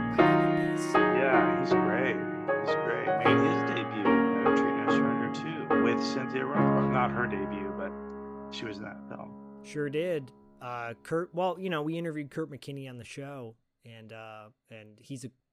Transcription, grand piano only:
0, 0, Header, 1, 2, 480
1, 0, Start_track
1, 0, Key_signature, -5, "major"
1, 0, Tempo, 758534
1, 116, Time_signature, 4, 2, 24, 8
1, 1558, Tempo, 798935
1, 2998, Tempo, 853485
1, 3958, Tempo, 881057
1, 7190, End_track
2, 0, Start_track
2, 0, Title_t, "Grand piano"
2, 0, Program_c, 0, 0
2, 0, Control_c, 0, 64, 127
2, 0, Note_on_c, 0, 58, 62
2, 0, Note_on_c, 0, 61, 57
2, 0, Note_on_c, 0, 63, 68
2, 0, Note_on_c, 0, 68, 69
2, 0, Note_on_c, 0, 70, 67
2, 94, Note_off_c, 0, 58, 0
2, 97, Note_off_c, 0, 61, 0
2, 97, Note_off_c, 0, 68, 0
2, 116, Note_on_c, 0, 54, 76
2, 118, Note_off_c, 0, 63, 0
2, 118, Note_on_c, 0, 63, 69
2, 120, Note_on_c, 0, 51, 48
2, 120, Note_on_c, 0, 65, 85
2, 125, Control_c, 0, 64, 0
2, 128, Note_off_c, 0, 70, 0
2, 219, Control_c, 0, 64, 127
2, 568, Note_off_c, 0, 54, 0
2, 569, Note_off_c, 0, 63, 0
2, 570, Note_off_c, 0, 65, 0
2, 596, Note_on_c, 0, 54, 65
2, 598, Note_on_c, 0, 63, 56
2, 600, Note_on_c, 0, 68, 71
2, 808, Note_off_c, 0, 51, 0
2, 821, Note_off_c, 0, 54, 0
2, 822, Note_off_c, 0, 63, 0
2, 823, Note_off_c, 0, 68, 0
2, 838, Note_on_c, 0, 54, 56
2, 842, Note_on_c, 0, 65, 61
2, 843, Note_on_c, 0, 63, 53
2, 1063, Note_off_c, 0, 54, 0
2, 1065, Note_off_c, 0, 63, 0
2, 1065, Note_off_c, 0, 65, 0
2, 1080, Note_on_c, 0, 54, 57
2, 1082, Note_on_c, 0, 63, 49
2, 1086, Note_on_c, 0, 66, 58
2, 1538, Note_off_c, 0, 54, 0
2, 1538, Note_off_c, 0, 63, 0
2, 1541, Note_off_c, 0, 66, 0
2, 1569, Note_on_c, 0, 73, 42
2, 1573, Note_on_c, 0, 68, 36
2, 1675, Note_off_c, 0, 73, 0
2, 1676, Note_off_c, 0, 68, 0
2, 1686, Note_on_c, 0, 75, 47
2, 1689, Note_on_c, 0, 70, 38
2, 1903, Note_off_c, 0, 75, 0
2, 1905, Note_off_c, 0, 70, 0
2, 1922, Note_on_c, 0, 78, 43
2, 1926, Note_on_c, 0, 73, 35
2, 2031, Note_on_c, 0, 58, 61
2, 2033, Note_on_c, 0, 46, 50
2, 2033, Note_on_c, 0, 61, 58
2, 2035, Note_on_c, 0, 68, 76
2, 2036, Control_c, 0, 64, 0
2, 2131, Control_c, 0, 64, 127
2, 2141, Note_off_c, 0, 78, 0
2, 2143, Note_off_c, 0, 73, 0
2, 2484, Note_off_c, 0, 58, 0
2, 2485, Note_off_c, 0, 61, 0
2, 2486, Note_off_c, 0, 68, 0
2, 2512, Note_on_c, 0, 58, 60
2, 2513, Note_on_c, 0, 61, 52
2, 2516, Note_on_c, 0, 70, 62
2, 2729, Note_off_c, 0, 46, 0
2, 2741, Note_off_c, 0, 58, 0
2, 2741, Note_off_c, 0, 61, 0
2, 2743, Note_off_c, 0, 70, 0
2, 2753, Note_on_c, 0, 58, 52
2, 2755, Note_on_c, 0, 61, 48
2, 2757, Note_on_c, 0, 68, 58
2, 2986, Note_off_c, 0, 58, 0
2, 2987, Note_off_c, 0, 61, 0
2, 2988, Note_off_c, 0, 68, 0
2, 3004, Note_on_c, 0, 58, 46
2, 3004, Note_on_c, 0, 61, 46
2, 3009, Note_on_c, 0, 68, 59
2, 3449, Note_off_c, 0, 58, 0
2, 3449, Note_off_c, 0, 61, 0
2, 3452, Note_off_c, 0, 68, 0
2, 3472, Note_on_c, 0, 58, 51
2, 3473, Note_on_c, 0, 61, 44
2, 3474, Note_on_c, 0, 68, 60
2, 3933, Note_off_c, 0, 58, 0
2, 3934, Note_off_c, 0, 61, 0
2, 3934, Note_off_c, 0, 68, 0
2, 3947, Note_on_c, 0, 56, 46
2, 3957, Note_on_c, 0, 37, 45
2, 3957, Note_on_c, 0, 61, 44
2, 3964, Control_c, 0, 64, 0
2, 3968, Note_on_c, 0, 65, 50
2, 4074, Control_c, 0, 64, 127
2, 6638, Note_off_c, 0, 56, 0
2, 6647, Note_off_c, 0, 61, 0
2, 6648, Note_off_c, 0, 37, 0
2, 6658, Note_off_c, 0, 65, 0
2, 7190, End_track
0, 0, End_of_file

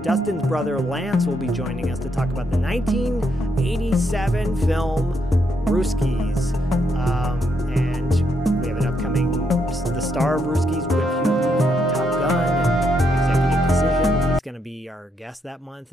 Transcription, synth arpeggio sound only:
0, 0, Header, 1, 2, 480
1, 0, Start_track
1, 0, Key_signature, -4, "minor"
1, 0, Tempo, 697674
1, 1739, Time_signature, 4, 2, 24, 8
1, 9899, End_track
2, 0, Start_track
2, 0, Title_t, "Synth arpeggio sound"
2, 0, Program_c, 0, 84
2, 58, Note_on_c, 0, 56, 71
2, 214, Note_off_c, 0, 56, 0
2, 299, Note_on_c, 0, 48, 71
2, 392, Note_off_c, 0, 48, 0
2, 539, Note_on_c, 0, 48, 74
2, 694, Note_off_c, 0, 48, 0
2, 779, Note_on_c, 0, 53, 102
2, 1007, Note_off_c, 0, 53, 0
2, 1020, Note_on_c, 0, 46, 72
2, 1175, Note_off_c, 0, 46, 0
2, 1261, Note_on_c, 0, 41, 71
2, 1415, Note_off_c, 0, 41, 0
2, 1499, Note_on_c, 0, 48, 72
2, 1592, Note_off_c, 0, 48, 0
2, 1739, Note_on_c, 0, 41, 93
2, 1832, Note_off_c, 0, 41, 0
2, 1979, Note_on_c, 0, 56, 71
2, 2134, Note_off_c, 0, 56, 0
2, 2219, Note_on_c, 0, 48, 74
2, 2312, Note_off_c, 0, 48, 0
2, 2460, Note_on_c, 0, 48, 73
2, 2615, Note_off_c, 0, 48, 0
2, 2699, Note_on_c, 0, 53, 96
2, 2927, Note_off_c, 0, 53, 0
2, 2940, Note_on_c, 0, 46, 72
2, 3095, Note_off_c, 0, 46, 0
2, 3180, Note_on_c, 0, 41, 71
2, 3335, Note_off_c, 0, 41, 0
2, 3419, Note_on_c, 0, 48, 72
2, 3512, Note_off_c, 0, 48, 0
2, 3660, Note_on_c, 0, 41, 92
2, 3753, Note_off_c, 0, 41, 0
2, 3899, Note_on_c, 0, 56, 75
2, 4055, Note_off_c, 0, 56, 0
2, 4138, Note_on_c, 0, 48, 72
2, 4232, Note_off_c, 0, 48, 0
2, 4380, Note_on_c, 0, 48, 73
2, 4535, Note_off_c, 0, 48, 0
2, 4620, Note_on_c, 0, 53, 102
2, 4847, Note_off_c, 0, 53, 0
2, 4861, Note_on_c, 0, 46, 73
2, 5015, Note_off_c, 0, 46, 0
2, 5101, Note_on_c, 0, 41, 73
2, 5255, Note_off_c, 0, 41, 0
2, 5339, Note_on_c, 0, 48, 73
2, 5432, Note_off_c, 0, 48, 0
2, 5578, Note_on_c, 0, 41, 93
2, 5672, Note_off_c, 0, 41, 0
2, 5820, Note_on_c, 0, 56, 74
2, 5975, Note_off_c, 0, 56, 0
2, 6058, Note_on_c, 0, 48, 74
2, 6151, Note_off_c, 0, 48, 0
2, 6298, Note_on_c, 0, 48, 73
2, 6454, Note_off_c, 0, 48, 0
2, 6538, Note_on_c, 0, 53, 98
2, 6766, Note_off_c, 0, 53, 0
2, 6779, Note_on_c, 0, 46, 73
2, 6872, Note_off_c, 0, 46, 0
2, 7019, Note_on_c, 0, 51, 74
2, 7174, Note_off_c, 0, 51, 0
2, 7259, Note_on_c, 0, 41, 73
2, 7414, Note_off_c, 0, 41, 0
2, 7499, Note_on_c, 0, 41, 97
2, 7592, Note_off_c, 0, 41, 0
2, 7740, Note_on_c, 0, 56, 73
2, 7895, Note_off_c, 0, 56, 0
2, 7978, Note_on_c, 0, 48, 73
2, 8072, Note_off_c, 0, 48, 0
2, 8220, Note_on_c, 0, 48, 74
2, 8375, Note_off_c, 0, 48, 0
2, 8461, Note_on_c, 0, 53, 103
2, 8688, Note_off_c, 0, 53, 0
2, 8700, Note_on_c, 0, 46, 73
2, 8855, Note_off_c, 0, 46, 0
2, 8939, Note_on_c, 0, 41, 74
2, 9167, Note_off_c, 0, 41, 0
2, 9179, Note_on_c, 0, 48, 74
2, 9272, Note_off_c, 0, 48, 0
2, 9419, Note_on_c, 0, 41, 98
2, 9512, Note_off_c, 0, 41, 0
2, 9659, Note_on_c, 0, 56, 74
2, 9814, Note_off_c, 0, 56, 0
2, 9899, End_track
0, 0, End_of_file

